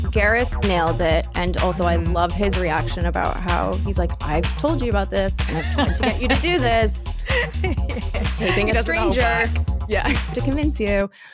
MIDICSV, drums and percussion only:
0, 0, Header, 1, 2, 480
1, 0, Start_track
1, 0, Tempo, 476190
1, 1117, Time_signature, 4, 2, 24, 8
1, 11102, End_track
2, 0, Start_track
2, 0, Title_t, "Drums"
2, 44, Note_on_c, 9, 36, 57
2, 144, Note_off_c, 9, 36, 0
2, 155, Note_on_c, 9, 36, 116
2, 157, Note_on_c, 9, 42, 75
2, 256, Note_off_c, 9, 36, 0
2, 257, Note_off_c, 9, 42, 0
2, 285, Note_on_c, 9, 42, 35
2, 385, Note_off_c, 9, 42, 0
2, 396, Note_on_c, 9, 46, 104
2, 497, Note_off_c, 9, 46, 0
2, 524, Note_on_c, 9, 42, 35
2, 625, Note_off_c, 9, 42, 0
2, 635, Note_on_c, 9, 36, 115
2, 637, Note_on_c, 9, 42, 81
2, 638, Note_on_c, 9, 39, 118
2, 736, Note_off_c, 9, 36, 0
2, 738, Note_off_c, 9, 42, 0
2, 739, Note_off_c, 9, 39, 0
2, 765, Note_on_c, 9, 42, 38
2, 866, Note_off_c, 9, 42, 0
2, 876, Note_on_c, 9, 46, 82
2, 977, Note_off_c, 9, 46, 0
2, 1005, Note_on_c, 9, 42, 51
2, 1106, Note_off_c, 9, 42, 0
2, 1116, Note_on_c, 9, 36, 112
2, 1116, Note_on_c, 9, 42, 76
2, 1216, Note_off_c, 9, 36, 0
2, 1217, Note_off_c, 9, 42, 0
2, 1244, Note_on_c, 9, 42, 36
2, 1345, Note_off_c, 9, 42, 0
2, 1356, Note_on_c, 9, 46, 105
2, 1457, Note_off_c, 9, 46, 0
2, 1484, Note_on_c, 9, 36, 61
2, 1484, Note_on_c, 9, 42, 50
2, 1585, Note_off_c, 9, 36, 0
2, 1585, Note_off_c, 9, 42, 0
2, 1596, Note_on_c, 9, 36, 115
2, 1596, Note_on_c, 9, 42, 73
2, 1597, Note_on_c, 9, 39, 117
2, 1696, Note_off_c, 9, 36, 0
2, 1696, Note_off_c, 9, 42, 0
2, 1697, Note_off_c, 9, 39, 0
2, 1836, Note_on_c, 9, 46, 91
2, 1936, Note_off_c, 9, 46, 0
2, 2076, Note_on_c, 9, 36, 115
2, 2076, Note_on_c, 9, 42, 79
2, 2177, Note_off_c, 9, 36, 0
2, 2177, Note_off_c, 9, 42, 0
2, 2205, Note_on_c, 9, 42, 34
2, 2306, Note_off_c, 9, 42, 0
2, 2316, Note_on_c, 9, 46, 108
2, 2416, Note_off_c, 9, 46, 0
2, 2444, Note_on_c, 9, 42, 34
2, 2545, Note_off_c, 9, 42, 0
2, 2556, Note_on_c, 9, 36, 119
2, 2556, Note_on_c, 9, 42, 78
2, 2557, Note_on_c, 9, 39, 116
2, 2657, Note_off_c, 9, 36, 0
2, 2657, Note_off_c, 9, 42, 0
2, 2658, Note_off_c, 9, 39, 0
2, 2684, Note_on_c, 9, 42, 36
2, 2785, Note_off_c, 9, 42, 0
2, 2795, Note_on_c, 9, 46, 84
2, 2896, Note_off_c, 9, 46, 0
2, 2925, Note_on_c, 9, 42, 49
2, 3026, Note_off_c, 9, 42, 0
2, 3036, Note_on_c, 9, 36, 121
2, 3036, Note_on_c, 9, 42, 75
2, 3137, Note_off_c, 9, 36, 0
2, 3137, Note_off_c, 9, 42, 0
2, 3164, Note_on_c, 9, 42, 33
2, 3265, Note_off_c, 9, 42, 0
2, 3276, Note_on_c, 9, 46, 104
2, 3377, Note_off_c, 9, 46, 0
2, 3406, Note_on_c, 9, 42, 48
2, 3506, Note_off_c, 9, 42, 0
2, 3516, Note_on_c, 9, 36, 117
2, 3517, Note_on_c, 9, 42, 71
2, 3518, Note_on_c, 9, 39, 116
2, 3617, Note_off_c, 9, 36, 0
2, 3618, Note_off_c, 9, 42, 0
2, 3619, Note_off_c, 9, 39, 0
2, 3757, Note_on_c, 9, 46, 91
2, 3858, Note_off_c, 9, 46, 0
2, 3884, Note_on_c, 9, 36, 63
2, 3985, Note_off_c, 9, 36, 0
2, 3996, Note_on_c, 9, 36, 121
2, 3997, Note_on_c, 9, 42, 72
2, 4097, Note_off_c, 9, 36, 0
2, 4098, Note_off_c, 9, 42, 0
2, 4126, Note_on_c, 9, 42, 34
2, 4227, Note_off_c, 9, 42, 0
2, 4238, Note_on_c, 9, 46, 107
2, 4338, Note_off_c, 9, 46, 0
2, 4366, Note_on_c, 9, 42, 33
2, 4467, Note_off_c, 9, 42, 0
2, 4476, Note_on_c, 9, 36, 126
2, 4477, Note_on_c, 9, 42, 74
2, 4478, Note_on_c, 9, 39, 118
2, 4577, Note_off_c, 9, 36, 0
2, 4578, Note_off_c, 9, 42, 0
2, 4579, Note_off_c, 9, 39, 0
2, 4606, Note_on_c, 9, 42, 35
2, 4707, Note_off_c, 9, 42, 0
2, 4716, Note_on_c, 9, 46, 92
2, 4817, Note_off_c, 9, 46, 0
2, 4845, Note_on_c, 9, 42, 47
2, 4946, Note_off_c, 9, 42, 0
2, 4956, Note_on_c, 9, 36, 117
2, 4956, Note_on_c, 9, 42, 74
2, 5057, Note_off_c, 9, 36, 0
2, 5057, Note_off_c, 9, 42, 0
2, 5086, Note_on_c, 9, 42, 33
2, 5187, Note_off_c, 9, 42, 0
2, 5197, Note_on_c, 9, 46, 107
2, 5298, Note_off_c, 9, 46, 0
2, 5324, Note_on_c, 9, 36, 61
2, 5325, Note_on_c, 9, 42, 45
2, 5425, Note_off_c, 9, 36, 0
2, 5426, Note_off_c, 9, 42, 0
2, 5436, Note_on_c, 9, 36, 118
2, 5437, Note_on_c, 9, 42, 73
2, 5438, Note_on_c, 9, 39, 106
2, 5537, Note_off_c, 9, 36, 0
2, 5537, Note_off_c, 9, 42, 0
2, 5538, Note_off_c, 9, 39, 0
2, 5677, Note_on_c, 9, 46, 92
2, 5778, Note_off_c, 9, 46, 0
2, 5916, Note_on_c, 9, 36, 114
2, 5918, Note_on_c, 9, 42, 72
2, 6017, Note_off_c, 9, 36, 0
2, 6018, Note_off_c, 9, 42, 0
2, 6045, Note_on_c, 9, 42, 34
2, 6146, Note_off_c, 9, 42, 0
2, 6156, Note_on_c, 9, 46, 106
2, 6257, Note_off_c, 9, 46, 0
2, 6284, Note_on_c, 9, 42, 34
2, 6385, Note_off_c, 9, 42, 0
2, 6396, Note_on_c, 9, 42, 74
2, 6397, Note_on_c, 9, 36, 122
2, 6397, Note_on_c, 9, 39, 115
2, 6497, Note_off_c, 9, 36, 0
2, 6497, Note_off_c, 9, 42, 0
2, 6498, Note_off_c, 9, 39, 0
2, 6525, Note_on_c, 9, 42, 34
2, 6625, Note_off_c, 9, 42, 0
2, 6637, Note_on_c, 9, 46, 90
2, 6737, Note_off_c, 9, 46, 0
2, 6765, Note_on_c, 9, 42, 47
2, 6866, Note_off_c, 9, 42, 0
2, 6875, Note_on_c, 9, 42, 82
2, 6877, Note_off_c, 9, 42, 0
2, 6877, Note_on_c, 9, 36, 116
2, 6877, Note_on_c, 9, 42, 73
2, 6883, Note_on_c, 9, 69, 33
2, 6977, Note_off_c, 9, 36, 0
2, 6977, Note_off_c, 9, 42, 0
2, 6984, Note_off_c, 9, 69, 0
2, 7005, Note_on_c, 9, 42, 33
2, 7012, Note_off_c, 9, 42, 0
2, 7012, Note_on_c, 9, 42, 45
2, 7112, Note_off_c, 9, 42, 0
2, 7116, Note_on_c, 9, 46, 104
2, 7120, Note_on_c, 9, 42, 67
2, 7122, Note_on_c, 9, 69, 75
2, 7217, Note_off_c, 9, 46, 0
2, 7221, Note_off_c, 9, 42, 0
2, 7223, Note_off_c, 9, 69, 0
2, 7245, Note_on_c, 9, 42, 48
2, 7251, Note_on_c, 9, 69, 43
2, 7346, Note_off_c, 9, 42, 0
2, 7352, Note_off_c, 9, 69, 0
2, 7357, Note_on_c, 9, 36, 112
2, 7358, Note_on_c, 9, 38, 114
2, 7358, Note_on_c, 9, 42, 73
2, 7359, Note_on_c, 9, 39, 108
2, 7360, Note_off_c, 9, 42, 0
2, 7360, Note_on_c, 9, 42, 87
2, 7364, Note_on_c, 9, 69, 31
2, 7457, Note_off_c, 9, 36, 0
2, 7458, Note_off_c, 9, 38, 0
2, 7459, Note_off_c, 9, 39, 0
2, 7460, Note_off_c, 9, 42, 0
2, 7465, Note_off_c, 9, 69, 0
2, 7596, Note_on_c, 9, 42, 63
2, 7597, Note_on_c, 9, 46, 87
2, 7603, Note_on_c, 9, 69, 76
2, 7697, Note_off_c, 9, 42, 0
2, 7698, Note_off_c, 9, 46, 0
2, 7704, Note_off_c, 9, 69, 0
2, 7725, Note_on_c, 9, 36, 59
2, 7731, Note_on_c, 9, 69, 44
2, 7826, Note_off_c, 9, 36, 0
2, 7832, Note_off_c, 9, 69, 0
2, 7836, Note_on_c, 9, 36, 110
2, 7837, Note_on_c, 9, 42, 74
2, 7839, Note_off_c, 9, 42, 0
2, 7839, Note_on_c, 9, 42, 80
2, 7843, Note_on_c, 9, 69, 31
2, 7937, Note_off_c, 9, 36, 0
2, 7939, Note_off_c, 9, 42, 0
2, 7944, Note_off_c, 9, 69, 0
2, 7964, Note_on_c, 9, 42, 34
2, 7965, Note_on_c, 9, 38, 39
2, 8065, Note_off_c, 9, 38, 0
2, 8065, Note_off_c, 9, 42, 0
2, 8077, Note_on_c, 9, 46, 102
2, 8081, Note_on_c, 9, 42, 61
2, 8083, Note_on_c, 9, 69, 79
2, 8178, Note_off_c, 9, 46, 0
2, 8182, Note_off_c, 9, 42, 0
2, 8184, Note_off_c, 9, 69, 0
2, 8205, Note_on_c, 9, 42, 35
2, 8208, Note_on_c, 9, 38, 56
2, 8211, Note_on_c, 9, 69, 42
2, 8306, Note_off_c, 9, 42, 0
2, 8309, Note_off_c, 9, 38, 0
2, 8312, Note_off_c, 9, 69, 0
2, 8316, Note_on_c, 9, 36, 121
2, 8318, Note_on_c, 9, 42, 77
2, 8319, Note_on_c, 9, 39, 112
2, 8322, Note_off_c, 9, 42, 0
2, 8322, Note_on_c, 9, 38, 106
2, 8322, Note_on_c, 9, 42, 84
2, 8324, Note_on_c, 9, 69, 34
2, 8417, Note_off_c, 9, 36, 0
2, 8420, Note_off_c, 9, 39, 0
2, 8422, Note_off_c, 9, 38, 0
2, 8423, Note_off_c, 9, 42, 0
2, 8425, Note_off_c, 9, 69, 0
2, 8446, Note_on_c, 9, 42, 34
2, 8547, Note_off_c, 9, 42, 0
2, 8557, Note_on_c, 9, 38, 51
2, 8557, Note_on_c, 9, 42, 71
2, 8557, Note_on_c, 9, 46, 87
2, 8563, Note_on_c, 9, 69, 72
2, 8657, Note_off_c, 9, 38, 0
2, 8657, Note_off_c, 9, 46, 0
2, 8658, Note_off_c, 9, 42, 0
2, 8664, Note_off_c, 9, 69, 0
2, 8685, Note_on_c, 9, 42, 49
2, 8691, Note_on_c, 9, 69, 43
2, 8786, Note_off_c, 9, 42, 0
2, 8792, Note_off_c, 9, 69, 0
2, 8792, Note_on_c, 9, 42, 81
2, 8796, Note_on_c, 9, 36, 109
2, 8797, Note_off_c, 9, 42, 0
2, 8797, Note_on_c, 9, 42, 79
2, 8803, Note_on_c, 9, 69, 35
2, 8897, Note_off_c, 9, 36, 0
2, 8898, Note_off_c, 9, 42, 0
2, 8904, Note_off_c, 9, 69, 0
2, 8925, Note_on_c, 9, 42, 36
2, 9026, Note_off_c, 9, 42, 0
2, 9032, Note_on_c, 9, 42, 70
2, 9036, Note_on_c, 9, 46, 102
2, 9042, Note_on_c, 9, 69, 80
2, 9133, Note_off_c, 9, 42, 0
2, 9137, Note_off_c, 9, 46, 0
2, 9143, Note_off_c, 9, 69, 0
2, 9164, Note_on_c, 9, 36, 57
2, 9165, Note_on_c, 9, 42, 52
2, 9171, Note_on_c, 9, 69, 45
2, 9265, Note_off_c, 9, 36, 0
2, 9266, Note_off_c, 9, 42, 0
2, 9272, Note_off_c, 9, 69, 0
2, 9275, Note_on_c, 9, 38, 101
2, 9276, Note_on_c, 9, 36, 105
2, 9277, Note_on_c, 9, 39, 107
2, 9277, Note_on_c, 9, 42, 71
2, 9283, Note_on_c, 9, 69, 33
2, 9284, Note_off_c, 9, 42, 0
2, 9284, Note_on_c, 9, 42, 78
2, 9376, Note_off_c, 9, 38, 0
2, 9377, Note_off_c, 9, 36, 0
2, 9378, Note_off_c, 9, 39, 0
2, 9383, Note_off_c, 9, 69, 0
2, 9385, Note_off_c, 9, 42, 0
2, 9406, Note_on_c, 9, 42, 44
2, 9507, Note_off_c, 9, 42, 0
2, 9514, Note_on_c, 9, 42, 67
2, 9515, Note_on_c, 9, 38, 52
2, 9516, Note_on_c, 9, 46, 87
2, 9523, Note_on_c, 9, 69, 80
2, 9614, Note_off_c, 9, 42, 0
2, 9616, Note_off_c, 9, 38, 0
2, 9617, Note_off_c, 9, 46, 0
2, 9623, Note_off_c, 9, 69, 0
2, 9651, Note_on_c, 9, 69, 46
2, 9752, Note_off_c, 9, 69, 0
2, 9754, Note_on_c, 9, 42, 83
2, 9755, Note_on_c, 9, 36, 112
2, 9756, Note_off_c, 9, 42, 0
2, 9756, Note_on_c, 9, 42, 75
2, 9762, Note_on_c, 9, 69, 34
2, 9856, Note_off_c, 9, 36, 0
2, 9857, Note_off_c, 9, 42, 0
2, 9863, Note_off_c, 9, 69, 0
2, 9884, Note_on_c, 9, 42, 34
2, 9985, Note_off_c, 9, 42, 0
2, 9996, Note_on_c, 9, 46, 103
2, 10001, Note_on_c, 9, 42, 70
2, 10002, Note_on_c, 9, 69, 80
2, 10096, Note_off_c, 9, 46, 0
2, 10102, Note_off_c, 9, 42, 0
2, 10103, Note_off_c, 9, 69, 0
2, 10124, Note_on_c, 9, 42, 35
2, 10130, Note_on_c, 9, 69, 45
2, 10225, Note_off_c, 9, 42, 0
2, 10229, Note_on_c, 9, 42, 81
2, 10231, Note_off_c, 9, 69, 0
2, 10235, Note_on_c, 9, 36, 112
2, 10236, Note_off_c, 9, 42, 0
2, 10236, Note_on_c, 9, 38, 114
2, 10236, Note_on_c, 9, 42, 75
2, 10237, Note_on_c, 9, 39, 114
2, 10242, Note_on_c, 9, 69, 34
2, 10336, Note_off_c, 9, 36, 0
2, 10336, Note_off_c, 9, 42, 0
2, 10337, Note_off_c, 9, 38, 0
2, 10337, Note_off_c, 9, 39, 0
2, 10343, Note_off_c, 9, 69, 0
2, 10359, Note_on_c, 9, 38, 43
2, 10363, Note_on_c, 9, 42, 37
2, 10460, Note_off_c, 9, 38, 0
2, 10464, Note_off_c, 9, 42, 0
2, 10468, Note_on_c, 9, 42, 73
2, 10475, Note_on_c, 9, 46, 83
2, 10481, Note_on_c, 9, 69, 78
2, 10569, Note_off_c, 9, 42, 0
2, 10576, Note_off_c, 9, 46, 0
2, 10582, Note_off_c, 9, 69, 0
2, 10603, Note_on_c, 9, 42, 51
2, 10609, Note_on_c, 9, 69, 45
2, 10704, Note_off_c, 9, 42, 0
2, 10710, Note_off_c, 9, 69, 0
2, 10715, Note_on_c, 9, 36, 106
2, 10715, Note_on_c, 9, 42, 78
2, 10721, Note_on_c, 9, 69, 35
2, 10815, Note_off_c, 9, 42, 0
2, 10816, Note_off_c, 9, 36, 0
2, 10822, Note_off_c, 9, 69, 0
2, 10842, Note_on_c, 9, 42, 46
2, 10943, Note_off_c, 9, 42, 0
2, 10953, Note_on_c, 9, 42, 64
2, 10953, Note_on_c, 9, 46, 98
2, 10960, Note_on_c, 9, 69, 78
2, 11054, Note_off_c, 9, 42, 0
2, 11054, Note_off_c, 9, 46, 0
2, 11060, Note_off_c, 9, 69, 0
2, 11102, End_track
0, 0, End_of_file